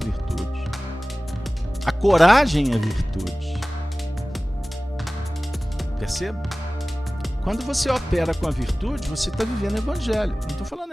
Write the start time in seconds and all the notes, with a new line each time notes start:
Already playing: C4 G4 D5 D#5
0.01 C2, kick, closed hi-hat
0.20 mid tom
0.30 shaker
0.38 closed hi-hat
0.66 mid tom
0.74 clap, closed hi-hat
1.02 closed hi-hat
1.10 A#1, closed hi-hat
1.28 mid tom, shaker
1.30 mid tom
1.33 mid tom
1.36 mid tom
1.46 kick, closed hi-hat
1.57 closed hi-hat
1.64 mid tom
1.75 shaker
1.82 closed hi-hat
2.11 clap, mid tom
2.18 G1, clap, closed hi-hat
2.29 mid tom
2.37 shaker
2.47 kick, closed hi-hat
2.55 closed hi-hat
2.65 shaker
2.72 cross-stick, mid tom, shaker
2.83 cross-stick, closed hi-hat
2.87 D2, kick, cross-stick
2.91 D4 A4 D5 F5, cross-stick, closed hi-hat
2.96 cross-stick
3.09 mid tom
3.19 shaker
3.27 closed hi-hat
3.55 mid tom
3.63 clap, closed hi-hat
3.92 closed hi-hat
3.99 C2, closed hi-hat
4.17 mid tom, shaker
4.35 kick, closed hi-hat
4.64 shaker
4.72 closed hi-hat
5.00 clap, mid tom
5.07 D2, clap, closed hi-hat
5.18 mid tom
5.25 shaker
5.36 closed hi-hat
5.43 closed hi-hat
5.54 kick, shaker
5.61 mid tom, shaker
5.72 closed hi-hat
5.79 D2, kick, closed hi-hat
5.97 mid tom
6.08 shaker
6.16 closed hi-hat
6.45 mid tom
6.52 clap, closed hi-hat
6.81 closed hi-hat
6.88 C2, closed hi-hat
7.07 mid tom, shaker
7.24 kick, closed hi-hat
7.53 shaker
7.61 closed hi-hat
7.89 clap, mid tom
7.97 D#2, clap, closed hi-hat
8.07 mid tom
8.15 shaker
8.25 kick, closed hi-hat
8.33 closed hi-hat
8.43 kick, shaker
8.51 C2, mid tom, shaker
8.62 closed hi-hat
8.69 C2 C4 G4 D#5, kick, closed hi-hat
8.87 mid tom
8.97 shaker
9.05 closed hi-hat
9.33 mid tom
9.41 clap, closed hi-hat
9.70 closed hi-hat
9.77 A#1, closed hi-hat
9.95 mid tom, shaker
10.13 kick, closed hi-hat
10.42 shaker
10.49 closed hi-hat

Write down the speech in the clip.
virtude. A coragem é virtude. Perceba? Quando você opera com a virtude, você está vivendo evangelho. Eu não estou falando